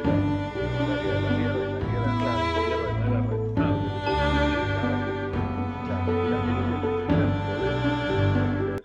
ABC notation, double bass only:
X:1
M:7/8
L:1/8
Q:1/4=119
K:G
V:1 name="Double bass" clef=bass
G,,,2 B,,,2 G,,,3 | A,,,2 E,,2 A,,,3 | G,,,2 D,,2 G,,,3 | F,,,2 F,,2 F,,,3 |
G,,,2 B,,,2 G,,,3 |]